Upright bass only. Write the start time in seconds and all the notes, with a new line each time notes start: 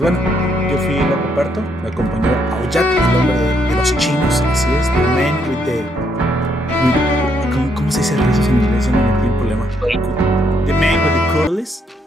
0.01 B1
0.27 F#1
1.00 E2
1.98 F#1
2.22 C#2
2.98 B1
3.97 E2
4.22 B1
4.96 E2
5.97 A1
6.21 E1
6.96 D2
7.96 E2
8.20 B1
8.95 F#1
9.94 F#1
10.20 F#1
10.94 E2